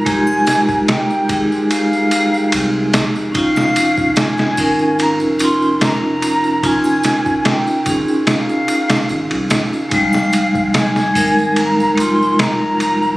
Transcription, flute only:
\new Staff \with { instrumentName = "Flute" } { \time 4/4 \key f \minor \tempo 4 = 73 aes''4 g''8 r8 f''4. r8 | f''4 aes''4 bes''8 c'''8 bes''4 | aes''4 g''8 r8 f''4. r8 | f''4 aes''4 bes''8 c'''8 bes''4 | }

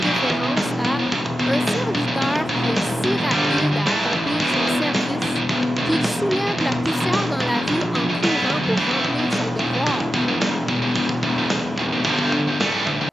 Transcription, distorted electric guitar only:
\new Staff \with { instrumentName = "Distorted electric guitar" } { \clef bass \time 4/4 \key e \minor \tempo 4 = 110 <e, b, e>8 <e, b,>16 <e, b,>16 <e, b,>8 <e, b,>16 <e, b,>16 <e, b,>8 <e, b,>16 <e, b,>16 <e, b,>8 <e, b,>16 <e, b,>16 | <e, b,>8 <e, b,>16 <e, b,>16 <e, b,>8 <e, b,>16 <e, b,>16 <g, d g>8 <g, d>16 <g, d>16 <a, e a>8 <a, e>16 <a, e>16 | <e, b, e>8 <e, b,>16 <e, b,>16 <e, b,>8 <e, b,>16 <e, b,>16 <e, b,>8 <e, b,>16 <e, b,>16 <e, b,>8 <e, b,>16 <e, b,>16 | <e, b,>8 <e, b,>16 <e, b,>16 <e, b,>8 <e, b,>16 <e, b,>16 <e, b,>8 <e, b,>16 <e, b,>16 <b, fis b>8 <b, fis>16 <b, fis>16 |
<e, b, e>8 <e, b,>16 <e, b,>16 <e, b,>8 <e, b,>16 <e, b,>16 <e, b,>8 <e, b,>16 <e, b,>16 <e, b,>8 <e, b,>16 <e, b,>16 | <e, b,>8 <e, b,>16 <e, b,>16 <e, b,>8 <e, b,>16 <e, b,>16 <g, d g>8 <g, d>16 <g, d>16 <a, e a>8 <a, e>16 <a, e>16 | }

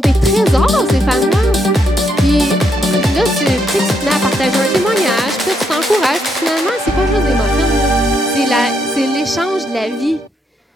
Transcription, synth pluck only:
\new Staff \with { instrumentName = "Synth pluck" } { \clef bass \time 4/4 \key g \minor \tempo 4 = 140 g16 r16 g16 g16 r16 g16 g16 r16 g16 g16 r16 g16 g16 r16 g16 g16 | r16 fis16 fis16 r16 fis16 fis16 r16 fis16 fis16 r16 fis16 fis16 r16 fis16 fis16 r16 | g16 g16 r16 g16 g16 r16 g16 g16 r16 g16 g16 r16 g16 g16 r16 g16 | r2. r8 g8~ |
g8 r2. r8 | r1 | }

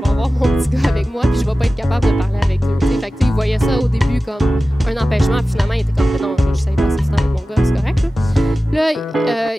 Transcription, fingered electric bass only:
\new Staff \with { instrumentName = "Fingered electric bass" } { \clef bass \time 4/4 \key fis \minor \tempo 4 = 76 cis,8. d,16 cis,16 r16 b,,8 r16 fis,,16 gis,,8 fis,,8 r8 | a,,8. b,,16 a,,16 r16 cis,8 r16 d,16 b,,8 a,,8. r16 | cis,8. d,16 cis,16 r16 b,,8 r16 fis,,16 a,,8 r4 | }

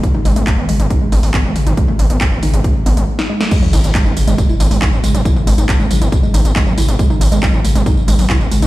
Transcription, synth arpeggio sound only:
\new Staff \with { instrumentName = "Synth arpeggio sound" } { \clef bass \time 4/4 \key gis \phrygian \tempo 4 = 138 r16 dis'16 gis16 a16 r16 b16 gis16 r16 dis'16 gis16 a16 r16 b16 gis16 r16 dis'16 | gis16 a16 r16 b16 gis16 r16 dis'16 gis16 a16 r16 b16 gis16 r16 dis'16 gis16 a16 | gis16 fis16 e'16 r16 gis16 dis'16 r16 gis16 fis16 e'16 r16 gis16 dis'16 r16 gis16 fis16 | e'16 r16 gis16 dis'16 r16 gis16 fis16 e'16 r16 gis16 dis'16 r16 gis16 fis16 e'16 r16 |
gis16 dis'16 r16 gis16 fis16 e'16 r16 gis16 dis'16 r16 gis16 fis16 e'16 r16 gis16 dis'16 | }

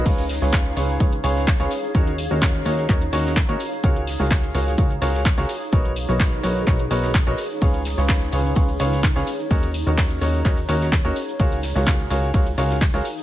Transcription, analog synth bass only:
\new Staff \with { instrumentName = "Analog synth bass" } { \clef bass \time 4/4 \key des \mixolydian \tempo 4 = 127 des,8. des,8. des,8 des,8 des,8. des,16 r8 | ees,8. ees,8. ees,8 ees,8 ees,8. ees,16 r8 | des,8. des,8. des,8 des,8 des,8. des,16 r8 | ces,8. ces,8. ces,8 ces,8 ces,8. ces,16 r8 |
des,8. des,8. des,8 des,8 des,8. des,16 r8 | ees,8. ees,8. ees,8 ees,8 ees,8. ees,16 r8 | des,8. des,8. des,8 des,8 des,8. des,16 r8 | }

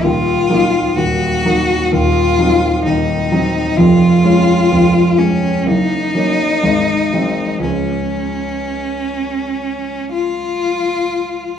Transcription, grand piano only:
\new Staff \with { instrumentName = "Grand piano" } { \clef bass \time 4/4 \key des \major \tempo 4 = 63 <ees,, ees,>8 <ges bes ees'>8 <ees,, ees,>8 <ges bes ees'>8 <ees,, ees,>8 <ges c' ees'>8 <ees,, ees,>8 <ges c' ees'>8 | <f,, f,>8 <aes des'>8 <f,, f,>8 <aes des'>8 <ges,, ges,>8 <ges bes des'>8 <aes,, aes,>8 <ges aes c'>8 | <des, f aes des'>1 | }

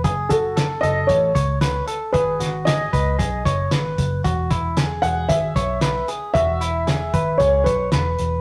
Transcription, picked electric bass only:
\new Staff \with { instrumentName = "Picked electric bass" } { \clef bass \time 4/4 \key e \major \tempo 4 = 114 fis,,4. fis,,8 a,,8 cis,4 r8 | gis,,8 gis,,4 cis,8 b,,8 fis,,8 gis,,8 fis,,8 | e,,4. e,,8 gis,,8 b,,4 r8 | e,,4. gis,,8 cis,8 b,,8 e,,8 e,,8 | }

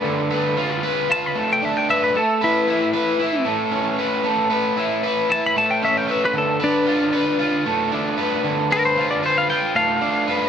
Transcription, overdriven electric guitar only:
\new Staff \with { instrumentName = "Overdriven electric guitar" } { \time 4/4 \key d \major \tempo 4 = 114 <d a d' f' b'>8 b'8 f'8 b'8 f'8 a8 d'8 b'8 | a8 b'8 e'8 b'8 e'8 a8 cis'8 b'8 | a8 b'8 e'8 b'8 e'8 a8 cis'8 b'8 | d8 b'8 f'8 b'8 f'8 a8 d'8 b'8 |
d8 b'8 f'8 b'8 f'8 a8 d'8 b'8 | }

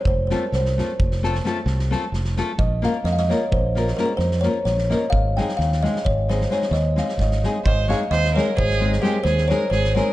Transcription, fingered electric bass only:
\new Staff \with { instrumentName = "Fingered electric bass" } { \clef bass \time 11/8 \key aes \major \tempo 4 = 130 f,,4 c,4 f,,4. c,4 f,,4 | bes,,4 f,4 bes,,4. f,4 bes,,4 | aes,,4 ees,4 aes,,4. ees,4 aes,,4 | aes,,4 ees,4 aes,,4. ees,4 aes,,4 | }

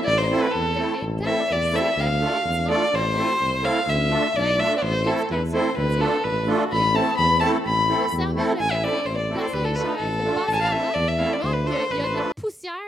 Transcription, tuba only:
\new Staff \with { instrumentName = "Tuba" } { \clef bass \time 2/4 \key a \minor \tempo 4 = 127 a,,4 e,4 | a,,4 e,4 | d,4 e,4 | a,,4 c,4 |
d,4 b,,4 | a,,4 e,4 | d,4 a,,4 | a,,4 e,4 |
a,,4 e,4 | a,,4 a,,4 | d,4 a,,4 | a,,4 e,4 |
d,4 a,,4 | }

